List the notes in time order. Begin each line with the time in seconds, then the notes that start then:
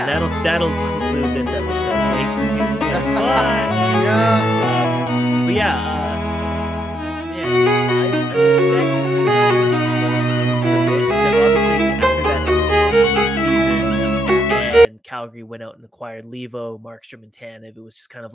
0.07 E2 G#3 G#4
0.21 B4
0.31 G#4 A4
0.44 B4
0.55 E2 G#4 B4
0.67 B4
0.77 G#4
0.89 B4
1.00 D#2 B3 G#4 D#5
1.13 B4
1.23 F#4 D#5
1.37 B4
1.46 D#2 F#3 G#4 D#5
1.59 B4
1.68 F#4 D#5
1.82 B4
1.90 C#2 G#3 E4 E5
2.04 C#5
2.13 D#4 E5
2.27 C#5
2.36 C#2 A3 C#4 E5
2.49 C#5
2.60 E4 E5
2.71 C#5
2.81 C#2 G#3 D#4 E5
2.93 C#5
3.03 C#4 E5
3.16 C#5
3.26 C#2 E4 E5
3.39 C#5
3.49 E5
3.60 C#5
3.71 A2 F#3 F#4 C#5
3.94 G#4
4.16 E3 A4 C#5
4.62 B2 F#4 G#5
4.84 E4
5.07 B2 B3 D#4 F#5
5.32 D#4
5.55 E2 G#3 D#4 G#5
6.03 E4 G#5
6.97 D#4
7.21 E4
7.43 B2 F#4 D#5 F#5
7.55 F#5
7.66 G#4 B5
7.78 D#6
7.88 F#4 D#5 B5
8.01 F#5
8.12 D#4 D#5
8.23 F#5
8.34 C#3 A#4 C#5 F#5
8.47 A#5
8.58 F#4 C#6
8.69 E6
8.81 E4 C#6
8.94 A#5
9.04 F#4 F#5
9.18 A#5
9.27 B2 G#4 D#5 F#5
9.41 B5
9.50 F#4 D#6
9.63 F#6
9.73 D#4 F#5 D#6
9.86 B5
9.96 F#5
10.09 B5
10.20 D#5 D#6
10.31 F#6
10.43 D#6
10.54 B5
10.64 E4 B4 F#5
10.76 B5
10.87 F#4 D#6
10.99 F#6
11.10 C#2 G#4 E5
11.21 G#5
11.33 A#4 C#6
11.44 E6
11.55 G#4 C#6
11.66 G#5
11.77 E4 E5
11.89 G#5
12.00 D#2 C5 G#5
12.14 C6
12.24 G#4 D#6
12.35 F#6
12.46 F#4 D#5 D#6
12.59 C6
12.70 G#4 G#5
12.82 C6
12.91 C#2 A#4 F#5 G#5
13.04 C#6
13.14 G#4 E6
13.26 G#6
13.37 E4 E5 E6
13.48 C#6
13.58 G#5
13.70 C#6
13.82 C#5 E6
13.93 G#6
14.06 E6
14.16 C#6
14.27 F#4 E5 G#5
14.39 C#6
14.50 G#4 E6
14.61 G#6
14.72 D#2 A#4 F#5